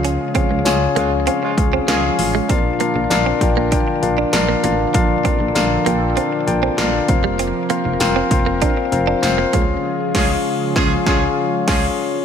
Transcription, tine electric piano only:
0.00 0.62 C#3 medium
0.00 0.23 C#4 medium
0.00 0.23 F4 medium
0.00 0.23 G#4 medium
0.00 0.23 C#5 medium
0.00 0.23 F5 medium
0.34 0.54 C#4 medium
0.34 0.54 F4 medium
0.34 0.54 G#4 medium
0.34 0.54 C#5 medium
0.34 0.55 F5 loud
0.65 0.85 C#4 loud
0.65 0.85 F4 loud
0.65 0.85 G#4 loud
0.65 0.85 C#5 loud
0.65 0.85 G#5 loud
0.95 1.15 C#4 medium
0.95 1.15 F4 medium
0.95 1.15 G#4 medium
0.95 1.16 C#5 medium
0.95 1.16 F5 medium
1.26 1.46 C#4 medium
1.26 1.46 F4 medium
1.26 1.46 G#4 medium
1.26 1.46 C#5 medium
1.26 1.46 F5 loud
1.57 1.77 C#4 medium
1.57 1.77 F4 medium
1.57 1.77 G#4 medium
1.57 1.77 C#5 medium
1.57 1.77 F5 medium
1.87 2.07 C#4 loud
1.87 2.07 F4 loud
1.87 2.07 G#4 loud
1.87 2.07 C#5 loud
1.87 2.08 F5 loud
2.18 2.38 C#4 medium
2.18 2.38 F4 medium
2.18 2.38 G#4 medium
2.18 2.38 C#5 medium
2.18 2.38 F5 medium
2.49 3.37 A#2 medium
2.49 2.68 D4 loud
2.49 2.68 F4 loud
2.49 2.69 A#4 loud
2.49 2.69 D5 loud
2.49 2.69 F5 loud
2.79 2.99 D4 medium
2.79 2.99 F4 medium
2.79 2.99 A#4 medium
2.79 2.99 D5 medium
2.79 3.00 F5 loud
3.10 3.30 D4 loud
3.10 3.30 F4 loud
3.10 3.30 A#4 loud
3.10 3.30 D5 loud
3.10 3.30 F5 loud
3.41 3.60 D4 medium
3.41 3.60 F4 medium
3.41 3.60 A#4 medium
3.41 3.61 D5 medium
3.41 3.61 G5 medium
3.71 3.91 D4 medium
3.71 3.91 F4 medium
3.71 3.91 A#4 medium
3.71 3.91 D5 medium
3.71 3.91 G5 loud
4.02 4.21 D4 medium
4.02 4.22 F4 medium
4.02 4.22 A#4 medium
4.02 4.22 D5 medium
4.02 4.22 F5 medium
4.33 4.52 D4 loud
4.33 4.52 F4 loud
4.33 4.52 A#4 loud
4.33 4.52 D5 loud
4.33 4.53 F5 loud
4.63 4.83 D4 medium
4.63 4.83 F4 medium
4.63 4.83 A#4 medium
4.63 4.83 D5 medium
4.63 4.83 F5 medium
4.94 5.82 A#2 medium
4.94 5.13 D4 loud
4.94 5.13 F4 loud
4.94 5.13 A#4 loud
4.94 5.14 D5 loud
4.94 5.14 F5 loud
5.24 5.44 D4 medium
5.24 5.44 F4 medium
5.24 5.44 A#4 medium
5.24 5.44 D5 medium
5.24 5.44 F5 loud
5.55 5.74 D4 loud
5.55 5.74 F4 loud
5.55 5.74 A#4 loud
5.55 5.75 D5 loud
5.55 5.75 F5 loud
5.85 6.05 D4 medium
5.85 6.05 F4 medium
5.85 6.05 A#4 medium
5.85 6.05 D5 medium
5.85 6.06 G5 medium
6.16 6.35 D4 medium
6.16 6.36 F4 medium
6.16 6.36 A#4 medium
6.16 6.36 D5 medium
6.16 6.36 F5 loud
6.46 6.66 D4 medium
6.46 6.66 F4 medium
6.46 6.66 A#4 medium
6.46 6.66 D5 medium
6.46 6.67 G5 loud
6.77 6.97 D4 loud
6.77 6.97 F4 loud
6.77 6.97 A#4 loud
6.77 6.97 D5 loud
6.77 6.97 F5 loud
7.08 7.57 C4 medium
7.08 7.57 F4 medium
7.08 7.58 A#4 medium
7.08 7.58 C5 medium
7.08 7.58 F5 loud
7.69 7.89 C4 medium
7.69 7.89 F4 medium
7.69 7.89 A#4 medium
7.69 7.89 C5 medium
7.69 7.89 F5 loud
8.00 8.19 C4 loud
8.00 8.20 F4 loud
8.00 8.20 A#4 loud
8.00 8.20 C5 loud
8.00 8.20 F5 loud
8.30 8.50 C4 medium
8.30 8.50 F4 medium
8.30 8.50 A#4 medium
8.30 8.50 C5 medium
8.30 8.51 F5 medium
8.61 8.80 C4 medium
8.61 8.81 F4 medium
8.61 8.81 A#4 medium
8.61 8.81 C5 medium
8.61 8.81 F5 loud
8.92 9.11 C4 medium
8.92 9.11 F4 medium
8.92 9.12 A#4 medium
8.92 9.12 C5 medium
8.92 9.12 F5 loud
9.22 9.42 C4 loud
9.22 9.42 F4 loud
9.22 9.42 A#4 loud
9.22 9.42 C5 loud
9.22 9.42 F5 loud
9.53 9.82 C#3 medium
9.53 9.84 C#4 medium
9.53 9.84 F4 medium
9.53 9.84 G#4 medium
9.53 9.85 C#5 medium
9.53 9.85 F5 loud
10.14 10.35 C#4 loud
10.14 10.36 F4 loud
10.14 10.36 G#4 loud
10.14 10.36 C#5 loud
10.14 10.36 F5 loud
10.76 10.97 C#4 loud
10.76 10.97 F4 loud
10.76 10.97 G#4 loud
10.76 10.97 C#5 loud
10.76 10.97 F5 loud
11.06 11.27 C#4 loud
11.06 11.27 F4 loud
11.06 11.27 G#4 loud
11.06 11.28 C#5 loud
11.06 11.28 F5 loud
11.67 11.88 C#4 loud
11.67 11.88 F4 loud
11.67 11.89 G#4 loud
11.67 11.89 C#5 loud
11.67 11.89 F5 loud

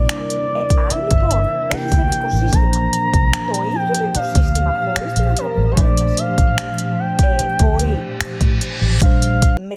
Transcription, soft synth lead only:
0.10 0.92 D5 loud
0.91 1.74 E5 loud
1.73 2.53 G5 loud
2.54 3.76 A#5 loud
3.75 4.15 G5 loud
4.16 5.40 F5 loud
5.38 5.73 A#4 medium
5.71 5.79 C#5 medium
5.78 6.20 D5 loud
6.18 7.01 F5 loud
6.99 8.21 G5 loud
9.03 9.57 F5 loud

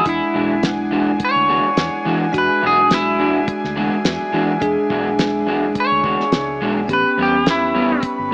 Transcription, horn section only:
0.00 6.86 D4 medium
0.00 6.85 G#4 medium
0.00 2.30 F#5 medium
0.00 6.85 G#5 medium
2.34 6.85 E4 medium
2.34 6.85 E5 medium
6.89 8.33 B4 medium
6.89 8.33 C#5 medium
6.89 8.33 G5 medium
6.89 8.33 B5 medium

